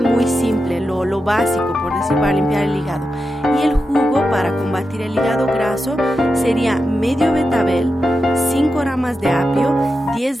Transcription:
0.04 2.06 F1 medium
0.04 2.06 F2 medium
0.04 0.65 C4 medium
0.04 0.66 F4 medium
0.04 0.65 A4 medium
0.04 0.66 F5 medium
1.38 1.63 C4 medium
1.38 1.63 F4 medium
1.38 1.63 A4 medium
1.38 1.59 F5 medium
1.59 1.74 A5 soft
1.59 1.74 D#6 medium
1.75 1.90 A5 soft
1.75 1.89 D6 medium
1.91 2.00 G5 medium
1.91 2.00 C6 medium
2.00 2.09 D#5 medium
2.00 2.24 A5 medium
2.10 4.11 D2 medium
2.10 4.11 D3 medium
2.10 2.71 D4 medium
2.10 2.71 A4 medium
2.10 2.71 C5 medium
2.10 2.18 D#5 medium
2.17 2.74 F#5 medium
3.44 3.68 D4 medium
3.44 3.69 A4 medium
3.44 3.69 C5 medium
3.44 3.69 F#5 medium
3.95 4.06 D4 medium
3.95 4.06 A4 medium
3.95 4.07 C5 medium
3.95 4.07 F#5 medium
4.15 5.13 G1 medium
4.15 5.13 G2 medium
4.15 4.75 D4 medium
4.15 4.75 G4 medium
4.15 4.23 A4 medium
4.15 4.76 G5 medium
4.21 4.79 A#4 medium
5.17 6.15 C2 medium
5.17 6.15 C3 medium
5.17 5.42 C4 medium
5.17 5.42 G4 medium
5.17 5.42 A#4 medium
5.17 5.42 E5 medium
5.47 5.72 C4 medium
5.47 5.73 G4 medium
5.47 5.73 A#4 medium
5.47 5.73 E5 medium
5.98 6.10 C4 medium
5.98 6.10 G4 medium
5.98 6.10 A#4 medium
5.98 6.10 D5 medium
6.18 7.17 F1 medium
6.18 7.17 F2 medium
6.18 6.79 C4 medium
6.18 6.79 F4 medium
6.18 6.79 A#4 medium
6.18 6.79 F5 medium
7.20 9.21 F1 medium
7.20 9.21 F2 medium
7.20 7.45 C4 medium
7.20 7.46 F4 medium
7.20 7.46 A4 medium
7.20 7.46 F5 medium
7.52 7.76 C4 medium
7.52 7.76 F4 medium
7.52 7.76 A4 medium
7.52 7.76 F5 medium
8.02 8.14 C4 medium
8.02 8.14 F4 medium
8.02 8.14 A4 medium
8.02 8.14 F5 medium
8.23 8.83 C4 medium
8.23 8.83 F4 medium
8.23 8.84 A4 medium
8.23 8.84 F5 medium
9.25 10.20 C#2 medium
9.25 10.20 C#3 medium
9.25 9.50 C#4 medium
9.25 9.50 G#4 medium
9.25 9.50 B4 medium
9.25 9.50 F5 medium
9.56 9.80 C#4 medium
9.56 9.80 G#4 medium
9.56 9.80 B4 medium
9.56 9.75 G#5 medium
9.76 10.06 D#5 medium
9.76 10.05 G#5 medium
10.07 10.17 F5 medium
10.07 10.17 A#5 medium
10.17 10.20 G#5 medium

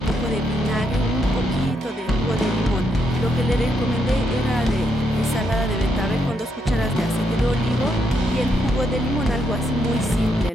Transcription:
0.00 0.75 D1 loud
0.00 0.78 D2 medium
0.00 0.78 A2 loud
0.00 0.78 D3 loud
0.00 0.78 D4 medium
0.00 0.78 A4 medium
0.00 0.79 E5 medium
0.07 kick loud
0.07 snare loud
0.07 crash medium
0.66 crash medium
0.78 0.93 B0 medium
0.78 0.93 B1 medium
0.78 0.94 F#2 medium
0.78 2.92 B3 medium
0.78 2.92 F#4 medium
0.78 2.92 C#5 medium
0.93 1.20 A1 loud
0.93 1.21 A2 medium
0.93 1.22 E3 loud
0.93 1.22 A3 loud
0.93 kick medium
1.21 1.49 B0 loud
1.21 1.50 B1 loud
1.21 1.50 F#2 loud
1.21 1.50 B2 loud
1.21 kick loud
1.21 crash medium
1.51 1.65 F#1 medium
1.51 1.65 F#2 medium
1.51 1.65 C#3 loud
1.81 crash medium
2.08 2.22 D1 loud
2.08 2.22 D2 medium
2.08 2.22 A2 medium
2.08 kick loud
2.22 2.36 F#1 loud
2.22 2.37 F#2 medium
2.22 2.37 C#3 loud
2.37 2.64 A1 medium
2.37 2.64 A2 loud
2.37 2.65 E3 loud
2.37 2.66 A3 loud
2.37 snare loud
2.37 crash medium
2.65 2.79 F#1 loud
2.65 2.79 F#2 loud
2.65 2.79 C#3 loud
2.65 kick loud
2.80 2.94 B0 medium
2.80 2.93 B1 medium
2.80 2.94 F#2 medium
2.94 3.48 E1 loud
2.94 3.50 E2 loud
2.94 3.51 B2 loud
2.94 3.51 E3 loud
2.94 kick loud
2.94 crash medium
3.12 snare soft
3.51 4.06 B0 loud
3.51 4.07 B1 loud
3.51 4.08 F#2 loud
3.51 4.08 B2 loud
3.51 kick loud
3.51 crash medium
4.08 5.34 D1 medium
4.08 5.36 D2 loud
4.08 5.37 A2 loud
4.08 5.37 D3 loud
4.08 5.37 D4 medium
4.08 5.37 A4 medium
4.08 5.37 E5 medium
4.08 kick loud
4.08 crash medium
4.66 kick loud
4.66 snare loud
4.66 crash medium
5.23 crash medium
5.37 5.51 B0 medium
5.37 5.52 B1 medium
5.37 5.52 F#2 medium
5.37 8.64 B3 medium
5.37 8.65 F#4 medium
5.37 8.65 C#5 loud
5.37 snare soft
5.52 5.79 A1 medium
5.52 5.80 A2 medium
5.52 5.80 E3 medium
5.52 5.81 A3 loud
5.52 kick loud
5.81 6.08 B0 loud
5.81 6.09 B1 loud
5.81 6.08 F#2 loud
5.81 6.10 B2 loud
5.81 kick loud
5.81 crash medium
6.09 6.23 F#1 medium
6.09 6.23 F#2 loud
6.09 6.24 C#3 loud
6.39 crash medium
6.67 6.80 D1 loud
6.67 6.80 D2 medium
6.67 6.81 A2 loud
6.67 kick loud
6.80 6.94 F#1 loud
6.80 6.94 F#2 medium
6.80 6.95 C#3 medium
6.95 7.35 A1 medium
6.95 7.37 A2 medium
6.95 7.37 E3 loud
6.95 7.38 A3 loud
6.95 crash medium
6.99 snare loud
7.38 7.53 E1 medium
7.38 7.52 E2 medium
7.38 7.52 B2 medium
7.38 kick loud
7.52 7.80 B0 loud
7.52 7.80 B1 loud
7.52 7.80 F#2 medium
7.52 7.81 B2 loud
7.52 crash medium
7.71 snare soft
7.81 8.09 A1 loud
7.81 8.09 A2 medium
7.81 8.09 E3 medium
7.81 8.10 A3 loud
7.85 snare medium
7.97 floor tom medium
8.09 8.65 B0 loud
8.09 8.66 B1 medium
8.09 8.67 F#2 loud
8.09 8.67 B2 loud
8.09 kick loud
8.09 crash loud
8.66 9.94 D1 medium
8.66 9.96 D2 medium
8.66 9.96 A2 loud
8.66 9.96 D3 loud
8.66 9.96 D4 medium
8.66 9.96 A4 medium
8.66 9.96 E5 medium
8.66 kick loud
8.66 crash medium
9.26 kick loud
9.26 snare loud
9.26 crash medium
9.84 crash medium
9.96 10.11 B0 medium
9.96 10.11 B1 medium
9.96 10.11 F#2 medium
9.96 10.49 B3 medium
9.96 10.49 F#4 medium
9.96 10.49 C#5 loud
10.01 snare soft
10.11 10.39 A1 loud
10.11 10.39 A2 medium
10.11 10.39 E3 medium
10.11 10.40 A3 loud
10.11 kick loud
10.40 10.49 B0 loud
10.40 10.49 B1 loud
10.40 10.49 F#2 medium
10.40 10.49 B2 loud
10.40 kick loud
10.40 crash medium

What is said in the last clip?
poco de vinagre, un poquito de jugo de limón. Lo que le recomendé era de ensalada de betabel con dos cucharas de aceite de olivo y el jugo de limón, algo así muy simple,